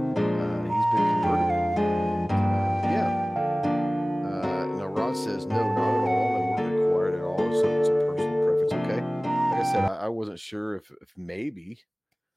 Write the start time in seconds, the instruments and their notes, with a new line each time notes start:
Already playing: nylon-string guitar C3 D#3 A3 C4, tine electric piano C5
0.16 nylon-string guitar A#2 F3 G#3 D4
0.69 flute A#5
0.97 nylon-string guitar F3 G#3 D4
1.22 nylon-string guitar F2, flute G5
1.50 flute F5
1.76 nylon-string guitar F3 G#3 D4, flute G#5
2.29 nylon-string guitar G2 F3 A#3 D4, flute G5
2.83 nylon-string guitar F3 A#3 D4
3.36 nylon-string guitar D3, tine electric piano F5
3.63 nylon-string guitar F3 A#3 D4
4.43 nylon-string guitar D3 C4 F#4 A#4
4.96 nylon-string guitar C4 F#4 A#4
5.50 nylon-string guitar A2, flute A5
5.77 nylon-string guitar C4 F#4 A#4
6.06 flute F#5
6.57 nylon-string guitar D3 A#3 F4 A4
7.12 flute D5
7.38 nylon-string guitar A#3 F4 A4
7.63 nylon-string guitar D3 A#3 F4 A4
8.18 nylon-string guitar A#3 F4 A4
8.71 nylon-string guitar C3 F3 A#3 D4
9.24 nylon-string guitar F3 A#3 D4, flute A#5
9.53 flute G5
9.76 nylon-string guitar G2